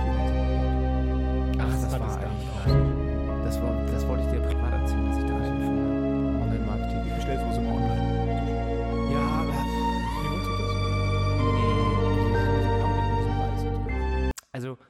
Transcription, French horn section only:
2.65 6.36 G#3 medium
2.65 6.36 C#4 medium
6.40 9.98 A#3 medium
6.40 9.98 C#4 medium
10.15 13.86 D3 medium
10.15 13.86 A#3 medium
13.90 14.31 G3 medium
13.90 14.31 C4 medium

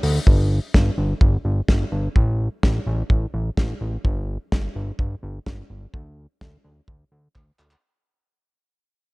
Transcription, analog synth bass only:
0.03 0.20 D2 medium
0.27 0.60 G1 loud
0.74 0.91 G1 loud
0.98 1.14 G1 loud
1.21 1.38 G1 loud
1.45 1.61 G1 medium
1.68 1.85 G1 medium
1.92 2.09 G1 loud
2.16 2.49 A1 loud
2.63 2.80 A1 loud
2.87 3.03 A1 loud
3.10 3.27 A1 loud
3.34 3.50 A1 loud
3.57 3.74 A1 loud
3.81 3.98 A1 medium
4.05 4.38 G1 loud
4.52 4.69 G1 loud
4.75 4.92 G1 loud
4.99 5.16 G1 loud
5.23 5.39 G1 loud
5.46 5.63 G1 loud
5.70 5.87 G1 loud
5.94 6.27 D2 loud
6.41 6.58 D2 medium
6.64 6.81 D2 loud
6.88 7.05 D2 loud
7.12 7.28 D2 loud
7.35 7.52 D2 medium
7.59 7.76 D2 loud

